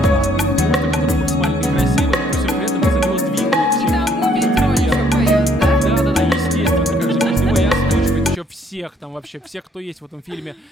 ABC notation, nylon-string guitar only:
X:1
M:4/4
L:1/16
Q:"Swing 16ths" 1/4=86
K:B
V:1 name="Nylon-string guitar"
[F,B,CDG]3 [F,B,CDF] z2 [F,B,CDG]3 [F,B,CDG]3 [F,B,CDG]2 [F,B,CDG]2 | [F,A,DEG]3 [F,A,DEF] z2 [E,F,A,DG]3 [E,F,A,DG]3 [F,A,DEG]2 [E,F,A,DG]2 | [E,B,CDG]3 [E,B,CDF] z2 [E,F,CA]3 [F,A,CEA]2 [F,A,CEA]2 [F,A,CEA]3 |]